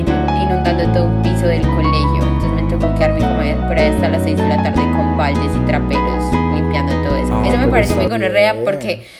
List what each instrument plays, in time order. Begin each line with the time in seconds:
0.06 fingered electric bass D2, nylon-string guitar D3 F#3 C4 E4, grand piano F#5
0.28 grand piano G#5
0.50 grand piano F#5
0.65 nylon-string guitar F#3 C4 E4
0.84 fingered electric bass A1, nylon-string guitar A2
1.23 nylon-string guitar F#3 C4 E4
1.62 fingered electric bass C#2, nylon-string guitar C#3 E3 B3 D#4
1.69 grand piano B5
1.84 grand piano C#6
2.04 grand piano B5
2.21 nylon-string guitar E3 B3 D#4
2.41 fingered electric bass G#1, nylon-string guitar G#2
2.80 nylon-string guitar E3 B3 D#4, grand piano E5
3.01 grand piano D#5
3.19 fingered electric bass B1, nylon-string guitar B2 F#3 A3 D#4, grand piano F#5
3.42 grand piano D#5
3.62 grand piano F#5
3.78 nylon-string guitar F#3 A3 D#4
3.97 fingered electric bass F#2, nylon-string guitar F#2
4.37 nylon-string guitar F#3 A3 D#4, grand piano A5
4.58 grand piano G#5
4.75 fingered electric bass E2, nylon-string guitar E3 B3 D#4 G#4, grand piano B5
4.95 grand piano G#5
5.16 grand piano B5
5.35 nylon-string guitar B3 D#4 G#4
5.53 fingered electric bass B1, nylon-string guitar B2
5.93 nylon-string guitar B3 D#4 G#4, grand piano B5
6.14 grand piano G#5
6.32 fingered electric bass E2, nylon-string guitar E3 B3 D#4 G#4, grand piano B5
6.54 grand piano G#5
6.75 grand piano B5
6.90 nylon-string guitar B3 D#4 G#4
7.10 fingered electric bass B1, nylon-string guitar B2
7.49 nylon-string guitar B3 D#4 G#4
7.89 fingered electric bass E2, nylon-string guitar E3 B3 D#4 G#4